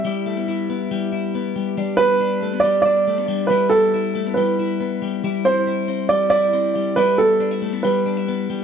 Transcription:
X:1
M:4/4
L:1/16
Q:1/4=138
K:Em
V:1 name="Upright piano"
e12 z4 | z2 B6 d2 d6 | B2 A6 B6 z2 | z2 c6 d2 d6 |
B2 A6 B6 z2 |]
V:2 name="Clean electric guitar"
[G,E]2 A, B, E2 B,2 G,2 E2 B,2 G,2 | [G,D]2 B,2 D2 A, B, G,2 D2 A, B, G,2 | [G,E]2 B,2 E2 A, B, G,2 E2 B,2 G,2 | [G,E]2 C2 E2 C2 G,2 E2 C2 G,2 |
[G,E]2 B,2 D E A, B, G,2 D E B,2 G,2 |]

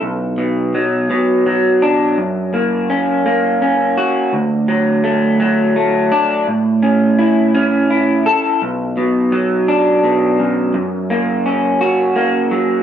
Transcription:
X:1
M:6/8
L:1/8
Q:3/8=56
K:Bm
V:1 name="Clean electric guitar"
B,,, B,, F, B,, F, D | F,, ^A, C A, C F | D,, F, A, F, A, D | A,, C E C E A |
B,,, B,, F, D B,, F,, | F,, ^A, C F A, F, |]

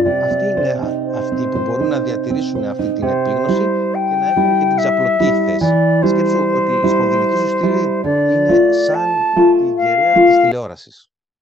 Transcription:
X:1
M:3/4
L:1/16
Q:1/4=72
K:Cm
V:1 name="Flute"
d2 z2 c6 z2 | [K:C] c4 g4 e4 | d2 c8- c2 | d4 a2 z2 f4 |]
V:2 name="Nylon-string guitar"
C, C c E2 C c E2 C c E | [K:C] C,2 [G,E]4 [G,E]4 [G,E]2 | E,2 [G,E]4 [G,E]4 [G,E]2 | D,2 [A,F]4 [A,F]4 [A,F]2 |]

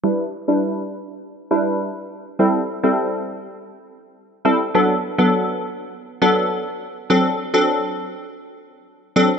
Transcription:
X:1
M:4/4
L:1/16
Q:1/4=102
K:Em
V:1 name="Synth stab"
[G,DEB] z2 [G,DEB]3 z4 [G,DEB]3 z3 | [G,CEA] z2 [G,CEA]4 z6 z [G,CEA] z | [F,B,DA] z2 [F,B,DA]3 z4 [F,B,DA]3 z3 | [F,CDA] z2 [F,CDA]4 z6 z [F,CDA] z |]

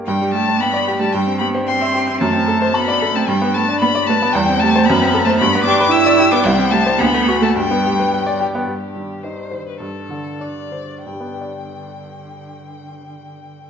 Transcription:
X:1
M:2/4
L:1/16
Q:1/4=111
K:G
V:1 name="Violin"
g2 a2 b3 a | g2 b2 c'4 | a4 b3 a | g2 a2 b2 a2 |
g2 a2 b3 a | b2 d'2 e'3 d' | g2 a2 b3 a | g6 z2 |
G4 c3 B | A4 d4 | g8- | g8 |]
V:2 name="Grand piano"
G,, G, G D g d G G, | G,, C G c g e G C | F,, C A c a d A C | G,, B, B D b d B B, |
E,, C G c F,, C A c | G,, B, G B g d G B, | C,, C G c D,, A, F A | G,, B, G B g d G B, |
G,,2 G,2 _E2 c2 | G,,2 D,2 D2 c2 | [G,,G,B,DGd]8- | [G,,G,B,DGd]8 |]
V:3 name="Cello"
G,2 A,2 B,3 A, | G,2 B,2 C4 | A,4 B,3 A, | G,2 A,2 B,2 A,2 |
G,2 A,2 B,3 A, | B,2 D2 E3 D | G,2 A,2 B,3 A, | G,6 z2 |
z2 _E,2 z2 E,2 | z2 D,2 z2 D,2 | D,8- | D,8 |]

